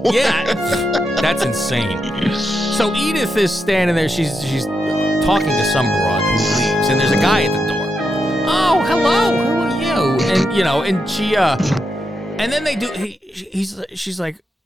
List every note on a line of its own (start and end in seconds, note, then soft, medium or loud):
0.08 3.42 C#2 medium
0.08 1.49 F3 medium
0.08 0.53 C#4 medium
0.08 1.49 C#4 medium
0.08 0.54 C#5 loud
0.56 1.01 F4 medium
0.56 1.01 F5 loud
1.05 1.50 C#4 medium
1.05 1.50 C#5 loud
1.53 2.22 F3 medium
1.53 1.64 C#4 medium
1.53 2.22 C#4 medium
1.53 1.64 C#5 medium
1.76 1.99 A#3 medium
1.76 2.00 A#4 medium
2.01 2.24 G#3 medium
2.01 2.25 G#4 medium
2.25 4.24 F3 medium
2.25 4.01 G#3 loud
2.25 4.24 C#4 medium
2.25 4.02 G#4 loud
3.69 4.43 A#1 medium
4.40 8.00 G#1 loud
4.40 5.80 D#3 medium
4.40 5.80 C4 medium
4.40 5.44 D#4 loud
4.40 5.44 D#5 loud
5.48 5.81 G#4 loud
5.48 5.82 G#5 loud
5.83 6.52 D#3 medium
5.83 6.52 C4 medium
5.83 6.17 G#4 medium
5.83 6.17 G#5 loud
6.19 6.28 C5 medium
6.19 6.36 C6 loud
6.37 6.54 G#4 loud
6.37 6.54 G#5 loud
6.55 7.96 D#3 medium
6.55 7.96 C4 medium
6.55 7.95 G#4 loud
6.55 7.96 G#5 loud
7.98 8.73 C2 medium
7.98 8.68 D#3 medium
7.98 8.68 C4 medium
7.98 8.68 D#4 loud
7.98 8.71 D#5 loud
8.71 10.63 A#1 medium
8.71 10.16 D3 medium
8.71 10.16 A#3 loud
8.71 9.77 A#3 loud
8.71 9.76 A#4 loud
9.80 10.15 D4 medium
9.80 10.15 D5 loud
10.17 10.88 D3 medium
10.17 10.88 A#3 medium
10.17 10.52 A#3 medium
10.17 10.51 A#4 medium
10.54 10.72 A#3 medium
10.54 10.71 A#4 medium
10.73 10.92 G3 medium
10.73 10.81 G4 medium
10.91 12.83 G#1 medium
10.91 12.87 D#3 medium
10.91 12.40 G#3 medium
10.91 12.87 C4 medium
10.91 12.40 G#4 medium
12.82 12.91 D#5 medium
13.01 13.04 C5 medium